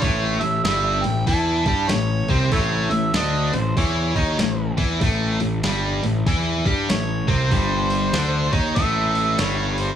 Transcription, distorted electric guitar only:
X:1
M:4/4
L:1/8
Q:"Swing" 1/4=96
K:Amix
V:1 name="Distorted electric guitar" clef=bass
[A,,A,] A,, [G,,G,] A,, [E,E] [G,G] A,, [=C,=C] | [A,,A,] A,, [D,D] A,, [E,E] [^D,^D] A,, [E,E] | [A,,A,] A,, [G,,G,] A,, [E,E] [G,G] A,, [=C,=C] | [G,,G,]2 [D,D] [^D,^D] [A,,A,]2 [G,,G,]2 |]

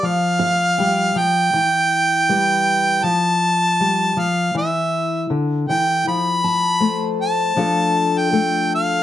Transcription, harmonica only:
X:1
M:4/4
L:1/16
Q:1/4=80
K:Flyd
V:1 name="Harmonica"
f6 g8- g2 | a6 f2 e4 z2 g2 | b6 a4- a g3 f2 |]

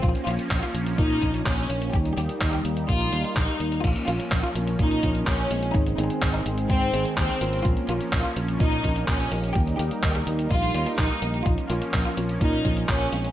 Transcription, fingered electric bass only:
X:1
M:4/4
L:1/8
Q:1/4=126
K:Bbdor
V:1 name="Fingered electric bass" clef=bass
B,,, B,,, B,,, B,,, B,, B,,, B,,, B,,, | E,, E,, E,, E,, B,,, E,, B,,, E,, | B,,, B,,, B,,, B,,, B,, B,,, B,,, B,,, | A,,, A,,, A,,, A,,, A,, A,,, E,, A,,, |
B,,, B,,, B,,, B,,, B,, B,,, B,,, B,,, | E,, E,, E,, E,, B,,, E,, B,,, B,,, | B,,, B,,, B,,, B,,, B,, B,,, B,,, B,,, |]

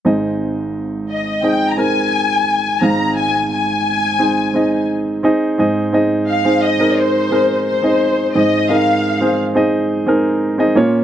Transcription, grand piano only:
X:1
M:4/4
L:1/16
Q:1/4=87
K:Ab
V:1 name="Grand piano"
[CEAe]6 z2 [CEAe]2 [CEAB]4- [CEAB] z | [CEAf]6 z2 [CEAc]2 [CEAe]4 [CEAe]2 | [CEAe]2 [CEAe]2 z [CEAc]2 [CEAB]2 z [CEAB]2 z [CEAe]2 z | [CEAc]2 [CEAB]2 z [CEAc]2 [CEAe]2 z [CEAB]2 z [CEAe] [B,DFd]2 |]
V:2 name="Grand piano" clef=bass
[A,,,A,,]16 | [A,,,A,,]12- [A,,,A,,]2 z2 | A,,6 z8 z2 | A,,6 z8 B,,2 |]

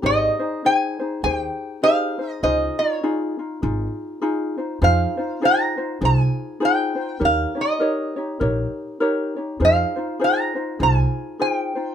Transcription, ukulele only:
X:1
M:4/4
L:1/8
Q:"Swing" 1/4=100
K:Ab
V:1 name="Ukulele"
[EGAc] [EAc] [EAc] [EAc] [EGAc]2 [EGAc] [EAc] | [EFAc] [EF] [EFA] [EF] [EFA]2 [EFA] [EFc] | [EFAc] [EFc] [EFAc] [EFc] [EFAc]2 [EFAc] [EFc] | [EGBd] [EGd] [EGBd] [EGd] [EGBd]2 [EGBd] [EGd] |
[EFAc] [EFc] [EFAc] [EFc] [EFAc]2 [EFAc] [EFc] |]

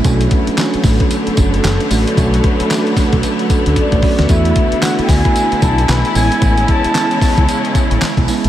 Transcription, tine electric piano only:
X:1
M:4/4
L:1/16
Q:"Swing 16ths" 1/4=113
K:Bdor
V:1 name="Tine electric piano"
[A,CDF]3 z [A,CDF]6 z4 [A,CDF]2 | [A,CDF]3 z [A,CDF]6 z4 [A,CDF]2 | [A,B,DF]3 z [A,B,DF]6 z4 [G,B,CE]2- | [G,B,CE]2 z2 [G,B,CE]6 z4 [G,B,CE]2 |]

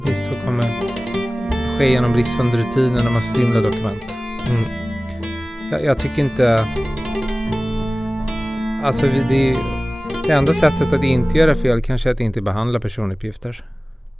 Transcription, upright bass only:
X:1
M:4/4
L:1/8
Q:1/4=82
K:Dm
V:1 name="Upright bass" clef=bass
G,,,4 D,,4 | A,,,4 E,,4 | D,,4 A,,,4 | B,,,4 F,,4 |]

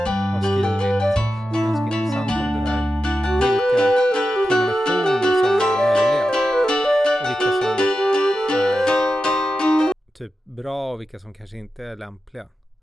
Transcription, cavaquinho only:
X:1
M:3/4
L:1/8
Q:"Swing" 1/4=164
K:D
V:1 name="Cavaquinho"
[DBdg]2 [DBdg] [Bdg] [DBdg] [Bdg] | [ceab]2 [ceab]2 [ceab] [eab] | [Ddfa]2 [Ddfa]2 [Ddfa] [dfa] | [K:G] [DGBg]2 [DGBg] [GBg] [DGBg]2 |
[DAdf]2 [DAdf] [Adf] [DAdf] [Adf] | [EGce]2 [EGce]2 [EGce]2 | [DAdf]2 [DAdf] [Adf] [DAdf] [Adf] | [DGBd]2 [DGBd]2 [DGBd]2 |
[_EGc_e]2 [EGce]2 [EGce] [Gce] |]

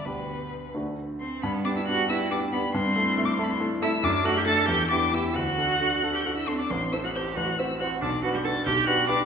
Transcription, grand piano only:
X:1
M:6/8
L:1/8
Q:3/8=91
K:G
V:1 name="Grand piano"
[D,,D,B,DG]3 [D,,D,A,DF]3 | G,, [B,DG] [B,DG] [B,DG] [B,DG] [B,DG] | G,, [A,EA] [A,EA] [A,EA] [A,EA] [A,EA] | F,, [A,DA] [A,DA] E,, [B,EG] [B,EG] |
D,, [DA] [DA] [DA] [DA] [DA] | A,,, [CAc] [CAc] A,,, [CFc] [CFc] | B,,, [DFB] [DFB] B,,, [DGB] [DGB] |]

